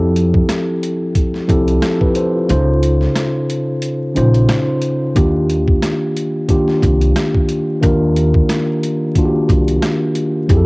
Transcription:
Already playing: F2 F3 C4 E4 G4 A4
0.16 closed hi-hat
0.34 kick
0.49 cross-stick, snare, closed hi-hat
0.83 closed hi-hat
1.15 kick, closed hi-hat
1.34 snare
1.48 C2 F3 C4 E4 G4 A4, kick, closed hi-hat
1.68 closed hi-hat
1.82 F4 A4, cross-stick, snare, closed hi-hat
2.01 G4 B4, kick
2.15 A4 C5, closed hi-hat
2.34 F4 A4
2.48 C#2 C#3 C#4 D#4 F4 C5, closed hi-hat
2.83 closed hi-hat
3.01 snare
3.16 cross-stick, snare, closed hi-hat
3.50 closed hi-hat
3.82 closed hi-hat
4.15 A#1 C#3 C#4 D#4 F4 C5, closed hi-hat
4.34 closed hi-hat
4.49 cross-stick, snare, closed hi-hat
4.82 closed hi-hat
5.15 D#2 D#3 A#3 D4 F4 G4, kick, closed hi-hat
5.50 closed hi-hat
5.68 kick
5.82 cross-stick, snare, closed hi-hat
6.17 closed hi-hat
6.48 D#3 A#3 D4 F4 G4, kick, closed hi-hat
6.68 snare
6.82 C2, kick, closed hi-hat
7.01 closed hi-hat
7.16 cross-stick, snare, closed hi-hat
7.34 kick
7.49 closed hi-hat
7.81 D#2 D#3 A#3 D4 F4 A#4, kick, closed hi-hat
8.16 closed hi-hat
8.34 kick
8.49 cross-stick, snare, closed hi-hat
8.83 closed hi-hat
9.15 D#3 A#3 D4 F4 F#4, kick, closed hi-hat
9.25 G4
9.49 C2, kick, closed hi-hat
9.68 closed hi-hat
9.82 cross-stick, snare, closed hi-hat
10.15 closed hi-hat
10.48 F2 F3 C4 E4 G4 G#4, kick, closed hi-hat
10.57 A4

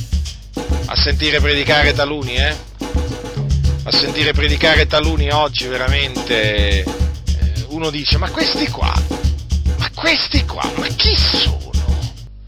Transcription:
0.12 kick, shekere
0.25 closed hi-hat, shekere
0.42 closed hi-hat
0.54 snare, closed hi-hat, shekere
0.68 kick, snare, closed hi-hat, shekere
0.82 closed hi-hat, shekere
0.97 kick, closed hi-hat
1.11 kick, open hi-hat, shekere
1.24 closed hi-hat, shekere
1.38 kick, closed hi-hat, shekere
1.54 snare, closed hi-hat
1.66 snare, closed hi-hat, shekere
1.80 kick, snare, shekere
1.94 closed hi-hat, shekere
2.22 snare, open hi-hat, shekere
2.36 kick, shekere
2.51 snare, closed hi-hat, shekere
2.67 closed hi-hat
2.79 snare, closed hi-hat, shekere
2.93 kick, snare, shekere
3.07 snare, shekere
3.24 snare
3.35 mid tom, shekere
3.50 kick, shekere
3.64 kick, snare, closed hi-hat, shekere
3.78 closed hi-hat, shekere
3.92 snare, closed hi-hat, shekere
4.06 snare, closed hi-hat, shekere
4.20 closed hi-hat, shekere
4.34 kick, closed hi-hat, shekere
4.48 kick, snare, open hi-hat, shekere
4.62 snare, closed hi-hat, shekere
4.75 kick, closed hi-hat, shekere
4.90 closed hi-hat, shekere
5.03 kick, snare, closed hi-hat, shekere
5.17 kick, closed hi-hat, shekere
5.31 closed hi-hat, shekere
5.46 shekere
5.59 snare, closed hi-hat, shekere
5.74 snare, closed hi-hat, shekere
5.87 kick, snare, closed hi-hat, shekere
6.02 snare, closed hi-hat, shekere
6.15 snare, closed hi-hat, shekere
6.29 snare, closed hi-hat, shekere
6.43 closed hi-hat, shekere
6.57 kick, snare, closed hi-hat, shekere
6.71 kick, open hi-hat, shekere
6.85 snare, shekere
6.99 kick, snare, closed hi-hat, shekere
7.14 closed hi-hat, shekere
7.27 kick, closed hi-hat, shekere
7.42 kick, closed hi-hat, shekere
7.56 closed hi-hat, shekere
7.70 closed hi-hat, shekere
7.84 closed hi-hat, shekere
7.98 closed hi-hat, shekere
8.11 kick, closed hi-hat, shekere
8.26 snare, closed hi-hat, shekere
8.39 snare, closed hi-hat, shekere
8.53 snare, closed hi-hat, shekere
8.67 closed hi-hat, shekere
8.81 kick, snare, closed hi-hat, shekere
8.96 kick, snare, open hi-hat, shekere
9.09 snare, closed hi-hat, shekere
9.23 kick, closed hi-hat, shekere
9.37 closed hi-hat, shekere
9.50 kick, closed hi-hat, shekere
9.65 kick, snare, closed hi-hat, shekere
9.79 closed hi-hat, shekere
9.93 shekere
10.06 closed hi-hat, shekere
10.21 closed hi-hat, shekere
10.34 kick, snare, closed hi-hat, shekere
10.48 closed hi-hat, shekere
10.62 snare, closed hi-hat, shekere
10.76 snare, closed hi-hat, shekere
10.89 closed hi-hat, shekere
11.03 kick, closed hi-hat, shekere
11.18 kick, open hi-hat, shekere
11.32 snare, shekere
11.45 kick, closed hi-hat, shekere
11.60 closed hi-hat, shekere
11.74 kick, snare, closed hi-hat, shekere
11.88 kick, snare, closed hi-hat, shekere
12.02 closed hi-hat, shekere
12.17 closed hi-hat, shekere

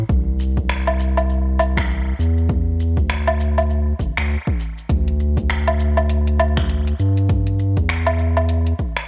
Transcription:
0.09 C2, kick, shaker
0.40 shaker
0.57 kick, shaker
0.69 finger snap, shaker
0.87 low woodblock
0.99 shaker
1.17 low woodblock, shaker
1.29 shaker
1.59 low woodblock, shaker
1.77 finger snap, kick, shaker
1.90 shaker
2.19 E2, shaker
2.38 shaker
2.49 kick, shaker
2.80 shaker
2.97 D2, kick, shaker
3.10 finger snap, shaker
3.28 low woodblock
3.40 shaker
3.58 low woodblock, shaker
3.70 shaker
3.99 G1, kick, shaker
4.17 D2, finger snap, shaker
4.30 shaker
4.47 kick
4.60 shaker
4.78 shaker
4.90 D2, kick, closed hi-hat, shaker
5.08 closed hi-hat
5.20 shaker
5.37 kick, closed hi-hat, shaker
5.50 finger snap, closed hi-hat, shaker
5.68 closed hi-hat, low woodblock
5.79 shaker
5.97 low woodblock, shaker
6.09 closed hi-hat, shaker
6.27 closed hi-hat
6.39 low woodblock, shaker
6.57 finger snap, kick, shaker
6.69 closed hi-hat, shaker
6.87 closed hi-hat
6.99 G2, shaker
7.17 closed hi-hat, shaker
7.29 kick, closed hi-hat, shaker
7.47 closed hi-hat
7.59 shaker
7.77 E2, kick, closed hi-hat, shaker
7.89 finger snap, closed hi-hat, shaker
8.06 closed hi-hat, low woodblock
8.19 shaker
8.37 low woodblock, shaker
8.49 closed hi-hat, shaker
8.67 closed hi-hat
8.79 kick, shaker
8.97 finger snap, shaker

